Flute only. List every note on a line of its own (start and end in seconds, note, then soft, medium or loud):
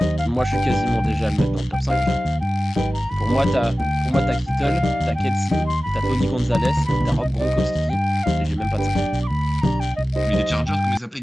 0.00 0.16 D#5 medium
0.18 0.24 F5 medium
0.36 1.35 G5 loud
1.73 1.79 G5 medium
1.89 2.38 F5 loud
2.40 2.73 G5 medium
2.75 2.92 G5 medium
2.93 3.11 A#5 medium
3.10 3.62 B5 loud
3.78 4.11 G5 loud
4.12 4.37 F5 medium
4.46 4.64 G5 medium
4.63 5.14 F5 medium
5.15 5.48 G5 medium
5.50 5.66 G5 medium
5.66 5.82 C6 loud
5.83 6.21 B5 loud
6.52 6.85 A#5 loud
6.86 7.11 B5 medium
7.20 7.26 D#5 medium
7.38 7.91 D#5 medium
7.89 8.25 G5 medium
8.23 8.42 F5 medium
8.58 8.76 G5 medium
8.77 9.19 G5 medium
9.23 9.29 D6 medium
9.27 9.63 B5 medium
9.62 9.81 A#5 medium
9.80 9.95 G5 medium
9.96 10.02 D#5 medium
10.13 10.62 D#5 medium
10.66 10.97 G5 medium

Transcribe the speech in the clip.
Moi, je suis quasiment déjà à le mettre dans le top 5. Hein. Pour moi, t'as pour moi, as Kittle, t'as Kelsey, t'as Tony Gonzalez, t'as Rob Gronkowski, et j'ai même pas de cinquième. Celui des Chargers, comment il s'appelait?